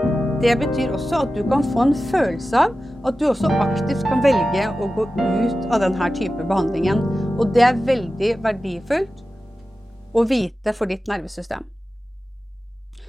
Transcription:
0.00 3.47 C2 soft
0.00 3.47 C3 soft
0.00 3.48 D#3 soft
0.00 0.63 G4 medium
0.00 3.49 A#4 medium
0.00 3.49 D#5 medium
0.00 3.50 F5 medium
0.00 3.49 G5 medium
0.05 3.48 A#3 medium
0.63 2.31 D#4 soft
0.63 2.31 G4 soft
0.63 2.30 C5 medium
1.44 3.46 A#2 soft
1.44 3.47 G3 soft
1.44 3.48 C4 soft
3.40 6.81 G2 medium
3.40 6.85 D3 medium
3.47 5.14 F3 soft
3.47 6.92 A#3 medium
3.47 5.14 A#4 medium
3.47 4.32 D5 medium
3.47 3.62 G5 medium
4.05 4.11 A5 medium
4.32 5.17 D5 medium
4.32 5.17 F5 medium
4.32 5.19 A#5 medium
5.15 6.88 F3 soft
5.15 6.90 G3 soft
5.15 5.72 C4 soft
5.15 9.54 A#4 medium
5.15 9.54 D5 medium
5.15 9.54 F5 medium
5.73 6.19 C4 soft
6.00 6.56 D4 soft
6.28 6.75 F4 soft
6.59 7.05 G4 medium
6.83 10.42 G2 soft
6.83 10.42 D3 soft
6.90 10.42 F3 soft
6.90 10.42 A#3 medium

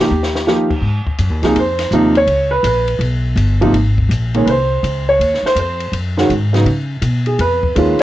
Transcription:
0.00 0.44 G4 medium
0.10 0.80 D#2 medium
0.23 snare medium
0.35 snare medium
0.47 0.68 F3 medium
0.47 0.69 A#3 soft
0.47 0.69 D#4 medium
0.47 0.69 G4 medium
0.47 snare soft
0.70 kick medium
0.70 crash medium
0.81 1.04 G#2 medium
1.06 muted upright bass stroke soft
1.06 kick soft
1.18 1.30 F#2 medium
1.18 hi-hat pedal medium
1.18 ride medium
1.30 1.42 D#2 medium
1.42 1.54 C2 medium
1.42 1.55 C3 medium
1.42 1.55 F3 soft
1.42 1.55 A#3 medium
1.42 1.56 D#4 medium
1.42 1.56 G#4 medium
1.42 snare soft
1.42 ride soft
1.55 1.90 F2 medium
1.55 ride medium
1.59 2.14 C5 medium
1.79 snare soft
1.79 ride medium
1.91 2.26 D#2 medium
1.91 2.14 C3 medium
1.91 2.14 F3 medium
1.91 2.14 A#3 medium
1.91 2.15 D#4 medium
1.91 hi-hat pedal soft
2.15 2.51 C#5 loud
2.15 ride soft
2.27 2.62 C#2 medium
2.27 ride medium
2.51 2.64 B4 medium
2.63 2.98 A#1 medium
2.63 3.00 B4 medium
2.63 hi-hat pedal medium
2.63 ride medium
2.88 ride soft
2.99 3.35 B1 medium
2.99 ride medium
3.36 3.72 G1 medium
3.36 hi-hat pedal medium
3.36 ride medium
3.61 3.73 C3 medium
3.61 3.73 F3 medium
3.61 3.73 A#3 medium
3.61 3.74 D#4 medium
3.61 ride soft
3.73 4.08 G#1 medium
3.73 ride medium
3.98 kick medium
4.09 4.45 A#1 medium
4.09 hi-hat pedal medium
4.09 ride medium
4.34 4.46 A#2 medium
4.34 4.46 D#3 soft
4.34 4.47 G#3 medium
4.34 4.47 C#4 medium
4.34 4.48 G#4 medium
4.34 ride soft
4.46 4.82 C2 medium
4.46 4.48 B4 medium
4.46 ride medium
4.50 5.05 C5 medium
4.83 5.19 C#2 medium
4.83 hi-hat pedal soft
4.83 ride medium
5.09 5.42 C#5 medium
5.20 5.42 D#2 medium
5.20 ride medium
5.34 snare soft
5.43 5.58 C5 medium
5.43 muted upright bass stroke soft
5.43 snare soft
5.55 5.91 F2 medium
5.55 5.92 C5 medium
5.55 hi-hat pedal soft
5.55 ride medium
5.80 ride soft
5.92 6.28 F#2 medium
5.92 ride medium
6.17 6.28 D#3 medium
6.17 6.29 G#3 medium
6.17 6.29 C#4 medium
6.17 6.29 F#4 medium
6.17 snare medium
6.29 6.64 G#2 medium
6.29 hi-hat pedal soft
6.29 ride medium
6.53 6.64 C#3 medium
6.53 6.65 F#3 soft
6.53 6.65 B3 soft
6.53 6.65 D#4 medium
6.53 snare soft
6.53 ride soft
6.65 7.01 C#3 medium
6.65 ride soft
7.02 7.37 B2 medium
7.02 hi-hat pedal medium
7.02 ride medium
7.26 7.39 G#4 medium
7.26 ride soft
7.38 7.74 F2 medium
7.38 7.96 B4 medium
7.38 ride medium
7.63 kick medium
7.75 7.98 D#2 medium
7.75 8.02 D#3 medium
7.75 8.02 G#3 medium
7.75 8.02 C#4 medium
7.75 8.02 F4 medium
7.75 hi-hat pedal soft
7.75 ride medium
7.99 ride soft

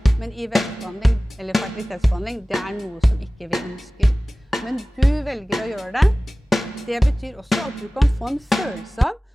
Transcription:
0.06 kick loud
0.06 closed hi-hat medium
0.55 snare loud
0.55 closed hi-hat medium
0.80 closed hi-hat medium
1.05 kick loud
1.05 closed hi-hat medium
1.30 closed hi-hat medium
1.55 snare loud
1.55 closed hi-hat medium
1.79 closed hi-hat medium
2.04 kick loud
2.04 closed hi-hat medium
2.29 closed hi-hat medium
2.54 cross-stick loud
2.54 closed hi-hat medium
2.79 closed hi-hat medium
3.04 kick loud
3.04 closed hi-hat medium
3.53 cross-stick loud
3.53 closed hi-hat medium
3.78 closed hi-hat medium
4.03 kick loud
4.03 closed hi-hat medium
4.28 closed hi-hat medium
4.53 cross-stick loud
4.53 closed hi-hat medium
4.78 closed hi-hat medium
5.02 kick loud
5.02 closed hi-hat medium
5.52 cross-stick loud
5.52 closed hi-hat medium
5.78 closed hi-hat medium
6.02 kick loud
6.02 closed hi-hat medium
6.27 closed hi-hat medium
6.52 snare loud
6.52 closed hi-hat medium
6.77 closed hi-hat medium
7.02 kick loud
7.02 closed hi-hat medium
7.52 snare loud
7.52 closed hi-hat medium
7.77 closed hi-hat medium
8.02 kick loud
8.02 closed hi-hat medium
8.27 closed hi-hat medium
8.52 snare loud
8.52 closed hi-hat medium
8.76 closed hi-hat soft

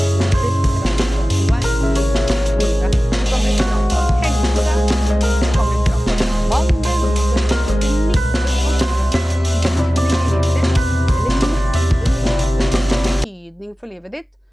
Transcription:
0.00 0.79 F#2 loud
0.00 1.75 C#3 medium
0.00 1.76 C#4 medium
0.00 2.88 C#4 medium
0.00 2.88 E4 medium
0.00 1.77 G#4 medium
0.00 8.10 G#4 medium
0.00 0.39 C#5 loud
0.00 1.41 D#5 loud
0.00 1.78 E5 loud
0.20 snare soft
0.32 2.02 C5 loud
0.32 kick loud
0.32 open hi-hat medium
0.64 kick loud
0.64 open hi-hat medium
0.83 1.27 G#1 medium
0.83 snare soft
0.98 snare loud
0.98 open hi-hat medium
1.30 1.62 F#2 loud
1.30 open hi-hat medium
1.49 kick loud
1.62 2.25 G#1 medium
1.62 4.47 A#4 loud
1.62 open hi-hat medium
1.80 2.09 C#3 medium
1.80 2.09 C#4 medium
1.80 2.10 G#4 medium
1.80 2.11 E5 medium
1.95 4.51 C#5 medium
1.95 open hi-hat medium
2.12 2.56 C#3 medium
2.12 2.57 C#4 medium
2.12 2.57 G#4 medium
2.12 2.58 E5 medium
2.12 snare soft
2.28 2.90 G#1 medium
2.28 snare loud
2.28 open hi-hat medium
2.46 closed hi-hat soft
2.57 4.51 G#3 medium
2.57 4.52 G#4 medium
2.57 open hi-hat medium
2.62 4.53 C5 medium
2.62 4.54 D#5 medium
2.93 3.88 G#1 loud
2.93 8.11 G#3 medium
2.93 8.11 C5 medium
2.93 8.11 D#5 medium
2.93 kick loud
2.93 open hi-hat medium
3.12 snare soft
3.26 open hi-hat medium
3.58 3.97 F#4 medium
3.58 snare loud
3.58 open hi-hat medium
3.90 6.01 C2 loud
3.90 4.00 F4 medium
3.90 open hi-hat medium
4.09 kick medium
4.24 7.27 G#4 medium
4.24 open hi-hat medium
4.43 snare soft
4.55 4.68 G#3 medium
4.55 4.69 G#4 medium
4.55 4.70 C5 medium
4.55 4.70 D#5 medium
4.55 open hi-hat medium
4.73 5.02 G#3 medium
4.73 5.02 G#4 medium
4.73 5.03 C5 medium
4.73 5.03 D#5 medium
4.88 snare loud
4.88 open hi-hat medium
5.04 6.96 G#3 medium
5.04 6.98 G#4 medium
5.04 closed hi-hat soft
5.08 6.98 C5 medium
5.08 7.00 D#5 loud
5.21 5.31 A#4 medium
5.21 open hi-hat medium
5.42 snare medium
5.54 6.85 C5 loud
5.54 kick loud
5.54 open hi-hat medium
5.86 kick loud
5.86 open hi-hat medium
6.06 6.49 D#1 medium
6.06 snare soft
6.18 snare loud
6.18 open hi-hat medium
6.52 7.64 C2 loud
6.52 open hi-hat medium
6.69 kick medium
6.83 8.22 C5 loud
6.83 open hi-hat medium
7.01 7.62 G#3 medium
7.01 7.63 G#4 medium
7.01 7.63 C5 medium
7.01 7.64 D#5 medium
7.16 open hi-hat medium
7.36 snare soft
7.49 8.22 A#4 loud
7.49 snare loud
7.49 open hi-hat medium
7.66 8.12 G#1 loud
7.66 8.12 G#3 loud
7.66 8.12 G#4 medium
7.66 8.13 C5 medium
7.66 8.14 D#5 loud
7.66 closed hi-hat soft
7.81 open hi-hat medium
8.13 9.10 C2 loud
8.13 13.24 C4 medium
8.13 13.24 G4 medium
8.13 8.87 B4 loud
8.13 10.72 D5 medium
8.13 13.24 E5 medium
8.13 kick loud
8.13 open hi-hat medium
8.34 snare soft
8.47 open hi-hat medium
8.79 8.89 C5 loud
8.79 snare loud
8.79 open hi-hat loud
9.12 11.23 E2 loud
9.12 11.44 E5 loud
9.12 snare loud
9.12 open hi-hat medium
9.30 closed hi-hat soft
9.45 open hi-hat medium
9.62 snare loud
9.62 open hi-hat medium
9.76 9.90 C3 medium
9.76 9.90 C4 medium
9.76 9.91 E4 medium
9.76 9.91 D5 medium
9.76 closed hi-hat soft
9.94 10.23 C3 medium
9.94 10.24 C4 medium
9.94 10.24 E4 medium
9.94 11.42 D5 loud
9.94 10.25 D5 medium
9.94 open hi-hat medium
10.10 10.82 C5 loud
10.10 snare loud
10.10 open hi-hat loud
10.25 12.18 C3 loud
10.25 12.19 C4 medium
10.25 closed hi-hat soft
10.29 12.20 E4 medium
10.29 12.21 D5 loud
10.43 open hi-hat medium
10.63 snare soft
10.75 11.15 B4 loud
10.75 13.24 D5 medium
10.75 kick loud
10.75 open hi-hat loud
11.08 13.24 C5 loud
11.08 kick medium
11.08 open hi-hat medium
11.27 11.71 G1 medium
11.27 snare soft
11.41 13.24 D5 loud
11.41 snare loud
11.41 open hi-hat medium
11.74 12.06 E2 loud
11.74 13.24 E5 loud
11.74 open hi-hat medium
11.91 kick medium
12.05 12.68 G1 medium
12.05 kick loud
12.05 open hi-hat medium
12.23 12.85 C3 medium
12.23 12.85 C4 medium
12.23 12.85 E4 medium
12.23 12.86 D5 medium
12.23 snare soft
12.39 open hi-hat medium
12.59 snare soft
12.72 13.24 G1 medium
12.72 snare loud
12.72 open hi-hat medium
12.88 13.24 C3 medium
12.88 13.24 C4 medium
12.88 13.24 E4 medium
12.88 13.24 D5 loud
12.88 snare loud
12.88 open hi-hat medium
13.04 snare loud
13.04 open hi-hat medium

